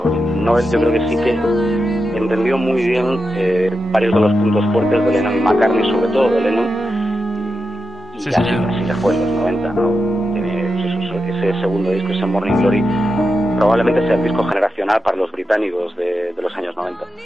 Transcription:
X:1
M:3/4
L:1/8
Q:1/4=88
K:Ebm
V:1 name="Upright piano"
E,,2 E2 [FB]2- | [FB]6 | A,,2 E2 [GA]2- | [GA]6 |
B,,,2 E2 [FB]2- | [FB]6 | =B,,,2 ^D2 [D^A]2 |]
V:2 name="Cello" clef=bass
G,2 B,2 A,2 | G,2 F,2 G,2 | A,2 C2 B,2 | B,2 A,2 z2 |
G,2 B,2 A,2 | G,2 F,2 G,2 | A,3 ^F, =F,2 |]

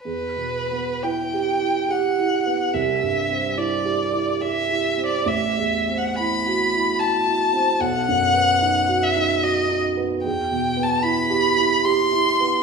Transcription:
X:1
M:3/4
L:1/16
Q:1/4=72
K:Em
V:1 name="Violin"
B4 g4 f4 | e4 d4 e3 d | e3 f b4 a4 | f6 e2 ^d2 z2 |
g3 a b4 c'4 |]
V:2 name="Grand piano"
(3E,,2 B,,2 B,2 (3E2 G2 E2 (3G2 E2 B,2 | (3C,,2 G,,2 C2 (3E2 G2 E2 (3G2 E2 C2 | (3A,,,2 E,,2 C2 (3E2 F2 E2 (3F2 E2 C2 | (3B,,,2 F,,2 B,2 (3^D2 F2 D2 (3F2 D2 B,2 |
(3E,,2 B,,2 B,2 (3E2 G2 E2 (3G2 E2 B,2 |]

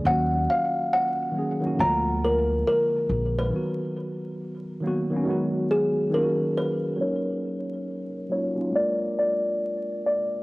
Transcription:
X:1
M:4/4
L:1/16
Q:"Swing 16ths" 1/4=69
K:Ebm
V:1 name="Kalimba"
g2 f2 g4 b2 B2 B3 c- | c8- c2 A2 B2 c2 | d6 d2 =d2 d4 d2 |]
V:2 name="Tine electric piano"
[E,G,B,DG]4- [E,G,B,DG] z [E,G,B,DA] [E,G,B,DG] [=D,F,A,B,F]6 z2 | [^D,^F,=B,^F]4- [D,F,B,F] z [D,F,^A,B,F] [D,F,A,B,_D] [E,G,_A,CG]3 z [E,G,_B,D=FG]3 z | [G,B,DEB]4- [G,B,DEB] z [G,B,DEF] [G,B,DEF] [A,B,=DFB]6 z2 |]
V:3 name="Upright bass" clef=bass
E,,2 z6 =D,,4 z2 B,,,2 | z16 | z16 |]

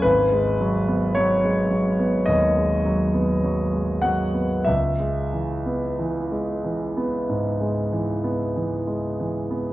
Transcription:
X:1
M:4/4
L:1/16
Q:1/4=48
K:C#m
V:1 name="Grand piano"
B4 c4 d6 f2 | e12 z4 |]
V:2 name="Grand piano" clef=bass
G,,, G, F, B, F, G, F, B, D,, G, F, B, F, G, F, B, | C,, G, E, B, E, G, E, B, G,, G, E, B, E, G, E, B, |]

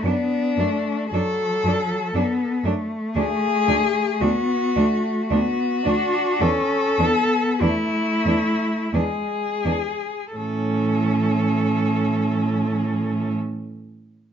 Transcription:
X:1
M:3/4
L:1/8
Q:1/4=52
K:A
V:1 name="Cello"
D2 A3 z | G2 F2 F2 | A2 E2 G2 | A6 |]
V:2 name="Cello"
D D D D D D | D D D D D D | D D D D D D | C6 |]
V:3 name="Cello"
B, A, F,2 B, A,- | A,2 B, A, B, D | C B, A,2 G, z | E,6 |]
V:4 name="Cello" clef=bass
F,, F,, F,, F,, F,, F,, | D,, D,, D,, D,, D,, D,, | E,, E,, E,, E,, E,, E,, | A,,6 |]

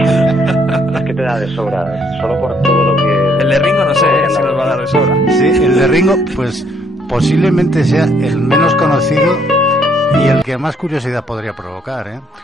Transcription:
X:1
M:4/4
L:1/16
Q:"Swing 16ths" 1/4=92
K:F#phr
V:1 name="Clean electric guitar"
e6 z8 z2 | c2 d4 d2 c6 A2 | F6 z8 z2 | z4 c4 B2 c2 d2 e2 |]
V:2 name="Tine electric piano"
z8 z2 f e f e B c- | c z12 z3 | z16 | z16 |]
V:3 name="Tine electric piano"
[C,F,B,EA]12- [C,F,B,EA]2 z2 | [C,F,B,EGA]12- [C,F,B,EGA]2 [C,F,B,EA]2 | [G,A,B,^DF]12 [^D,A,B,=DG]4 | [B,,E,A,DG]12- [B,,E,A,DG]2 [C,F,B,EA]2 |]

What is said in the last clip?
es que te da de sobra. Solo por todo lo que. El de Ringo no sé eh, si nos va a dar de sobra. Sí, el de Ringo, pues posiblemente sea el menos conocido y el que más curiosidad podría provocar, ¿eh?